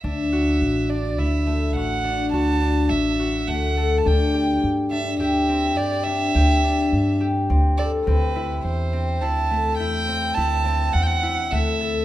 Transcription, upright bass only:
\new Staff \with { instrumentName = "Upright bass" } { \clef bass \time 7/4 \key d \mixolydian \tempo 4 = 104 d,4 a,,4 d,4 a,,4 d,4 a,,4 d,4 | d,4 g,4 d,4 g,4 d,4 g,4 d,4 | d,4 e,4 d,4 e,4 d,4 e,4 d,4 | }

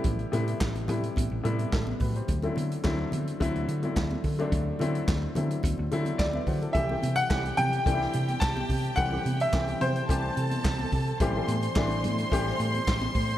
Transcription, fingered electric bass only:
\new Staff \with { instrumentName = "Fingered electric bass" } { \clef bass \time 4/4 \key c \lydian \tempo 4 = 108 a,,8 a,8 a,,8 a,8 a,,16 a,,16 a,8 a,,8 a,8 | d,8 d8 d,8 d8 d,16 d,16 d8 d,8 d8 | d,8 d8 d,8 d8 d,16 d,16 d8 d,8 d8 | c,8 c8 c,8 c8 c,8 c8 c,8 c8 |
c,8 c8 c,8 c8 c,8 c8 c,8 c8 | a,,8 a,8 a,,8 a,8 a,,8 a,8 a,,8 a,8 | }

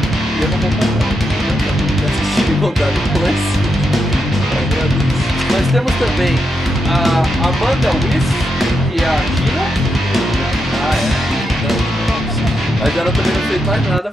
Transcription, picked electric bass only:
\new Staff \with { instrumentName = "Picked electric bass" } { \clef bass \time 4/4 \key d \minor \tempo 4 = 154 d,,16 d,,8. d,,16 d,,16 d,,16 d,,16 d,,8 c,16 d,,16 d,,16 gis,,16 c,16 d,,16 | g,,16 g,,16 g,,16 g,,16 g,,16 c,16 g,,8 f,,16 g,,8 r16 g,,8 bes,,16 g,,16 | g,,16 g,,8. g,,16 g,,16 g,,16 g,,16 g,,8 f,,16 g,,16 g,,16 cis,16 f,,16 g,,16 | f,,16 f,,16 f,,16 f,,16 f,,16 bes,,16 f,,8 d,,16 f,,8 r16 f,,8 g,,16 f,,16 |
f,,16 f,,8. f,,16 f,,16 f,,16 f,,16 f,,8 d,,16 f,,16 f,,16 bes,,16 d,,16 f,,16 | f,,16 f,,16 f,,16 f,,16 f,,16 bes,,16 f,,8 d,,16 f,,8 r16 f,,8 g,,16 f,,16 | f,,16 f,,8. f,,16 f,,16 g,,8 bes,,8 f,,8 d,,16 f,,8. | d,,16 d,,16 f,,8 c,16 r16 d,,16 d,,16 d,,16 a,,8. d,16 d,,8 d,,16 |
d,,16 d,,16 d,,16 d,,16 c,16 r16 d,,16 d,,8 d,8 d,,8 d,,16 d,,8 | }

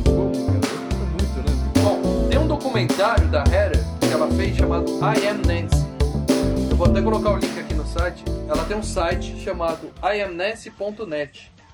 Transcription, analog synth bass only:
\new Staff \with { instrumentName = "Analog synth bass" } { \clef bass \time 4/4 \key e \minor \tempo 4 = 106 g,,8 r16 g,16 r8 c,8 c,8 c,8 g,16 r16 b,,16 a,,16 | b,,8 r16 b,16 r8 e,8 e,8 e,8 b,16 r16 e,16 b,,16 | d,8 r16 d16 r8 g,8 d16 r16 d16 d,16 r16 g,,16 c,16 d,16 | e,,8. b,,16 r8 a,,8. r16 a,,8 e,,8 fis,,8 |
g,,8. b,,16 r8 a,,8. r16 a,,8 g,,8 f,,8 | }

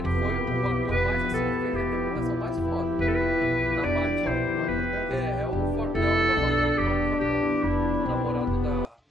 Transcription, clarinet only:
\new Staff \with { instrumentName = "Clarinet" } { \time 7/4 \key e \phrygian \tempo 4 = 142 g'2 b'4 a'4 g'4 r2 | \tuplet 3/2 { b'16 a'16 b'4~ } b'4 d''4 c''4 b'4 r2 | a'2 g'4 g'4 e'2 r4 | }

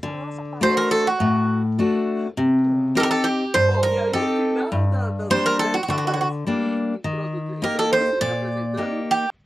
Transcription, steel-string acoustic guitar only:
\new Staff \with { instrumentName = "Steel-string acoustic guitar" } { \time 4/4 \tempo 4 = 103 d4 <a d' fis'>4 a,4 <a d' fis'>4 | c4 <c' ees' g'>4 g,4 <c' ees' g'>4 | g,4 <g bes d'>4 d4 <g bes d'>4 | ees4 <bes ees' g'>4 bes,4 <bes ees' g'>4 | }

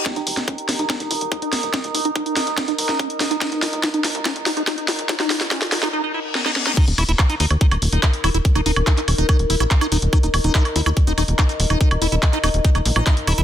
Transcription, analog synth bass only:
\new Staff \with { instrumentName = "Analog synth bass" } { \clef bass \time 4/4 \tempo 4 = 143 r16 ees,,16 ees,,16 ees,,16 r8 ees,16 ees,16 r16 ees,,16 ees,,16 ees,,16 r8 ees,,16 ees,,16 | r16 ees,,16 ees,,16 ees,,16 r8 ees,,16 ees,,16 r16 ees,,16 ees,,16 bes,,16 r8 ees,,16 ees,,16 | r16 ees,,16 ees,,16 ees,,16 r8 ees,16 ees,16 r16 ees,,16 ees,,16 ees,,16 r8 ees,,16 ees,,16 | r16 ees,,16 ees,,16 ees,,16 r8 ees,,16 ees,,16 r2 |
r16 ees,,16 ees,,16 ees,,16 r8 ees,16 ees,16 r16 ees,,16 ees,,16 ees,,16 r8 ees,,16 ees,,16 | r16 ees,,16 ees,,16 ees,,16 r8 ees,,16 ees,,16 r16 ees,,16 ees,,16 bes,,16 r8 ees,,16 ees,,16 | r16 ees,,16 ees,,16 ees,,16 r8 ees,16 ees,16 r16 ees,,16 ees,,16 ees,,16 r8 ees,,16 ees,,16 | r16 ees,,16 ees,,16 ees,,16 r8 ees,,16 ees,,16 r16 ees,,16 bes,,16 bes,,16 r8 ees,,16 ees,,16 | }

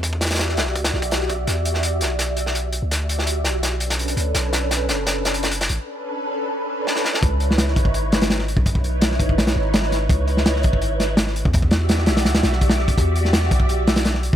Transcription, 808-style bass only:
\new Staff \with { instrumentName = "808-style bass" } { \clef bass \time 4/4 \key cis \phrygian \tempo 4 = 167 e,4. b,,8 d,8 b,,4. | e,4. b,,2~ b,,16 d,16~ | d,4. b,,2 d,8 | b,,4. fis,,2~ fis,,16 a,,16 |
r1 | cis,4. gis,,2~ gis,,16 b,,16~ | b,,4. gis,,8 b,,8 gis,,4. | cis,4. gis,,2~ gis,,16 e,16~ |
e,4. b,,8 d,8 b,,4. | e,4. b,,2~ b,,16 r16 | }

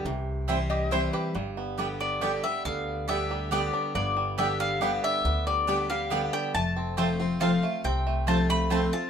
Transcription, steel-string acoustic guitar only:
\new Staff \with { instrumentName = "Steel-string acoustic guitar" } { \time 3/4 \key g \mixolydian \tempo 4 = 139 << { r4 <e g c' e'>4 <e g c' e'>4 | r4 <d g b g'>4 <d g b g'>8 <b g'>8 | r4 <d g b g'>4 <d g b g'>4 | r4 <d g b g'>4 <d g b g'>4 |
r4 <d g b g'>8 <b g'>8 <d g b g'>4 | r4 <f a c' f'>8 <c' f'>8 <f a c' f'>8 <c' f'>8 | r4 <f a c' f'>4 <f a c' f'>8 <c' f'>8 | } \\ { c2 r4 | g,2 r4 | d2 r4 | g,2 r4 |
d2 r4 | f,2 r4 | c2 r4 | } >> }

